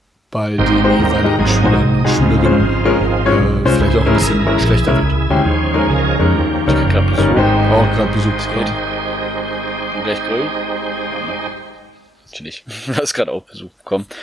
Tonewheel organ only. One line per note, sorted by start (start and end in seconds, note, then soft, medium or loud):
0.58 1.21 G3 soft
0.58 1.21 A#3 soft
0.58 1.21 C4 medium
0.58 0.97 D#4 medium
0.58 0.98 G4 medium
0.58 0.91 C5 medium
0.92 0.98 C5 medium
0.99 1.36 D#4 medium
0.99 1.36 G4 medium
0.99 1.36 A#4 medium
1.38 1.68 F#3 soft
1.38 1.69 A#3 soft
1.38 1.69 C4 medium
1.38 2.15 D#4 medium
1.38 1.76 G#4 medium
2.06 3.22 G#3 medium
2.06 2.18 C4 soft
2.06 3.22 F4 medium
2.18 3.25 F3 soft
2.18 3.25 C4 soft
2.18 3.25 D#4 medium
3.26 3.38 F3 soft
3.26 3.39 C4 soft
3.26 3.39 D#4 soft
3.80 4.20 E4 medium
3.80 4.57 G#4 medium
3.80 4.22 C5 medium
4.05 4.29 E3 soft
4.05 4.29 A#3 soft
4.05 4.29 D#4 medium
4.21 4.60 E4 medium
4.21 4.63 A#4 medium
4.61 5.42 E4 medium
4.61 5.28 G#4 medium
5.29 6.15 G#4 medium
5.29 5.86 C5 medium
5.44 6.16 F3 soft
5.44 6.16 G#3 soft
5.44 6.16 C#4 medium
5.91 6.18 A#4 medium
6.21 7.15 A#3 soft
6.21 6.35 C#4 soft
6.21 7.16 G4 medium
6.35 7.32 F3 soft
6.35 7.33 G3 soft
6.35 7.33 C#4 soft
7.37 11.47 G#3 medium
7.37 11.47 D#4 medium
7.37 11.47 G4 medium
7.37 11.47 C5 medium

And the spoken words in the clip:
bei den jeweiligen Schülern und Schülerinnen äh, vielleicht auch ein bisschen schlechter wird. Ich krieg gerade Besuch. Auch gerade Besuch geht. bekommen. Und gleich grillen? Ja, ne? Natürlich. Du hast gerade auch Besuch bekommen.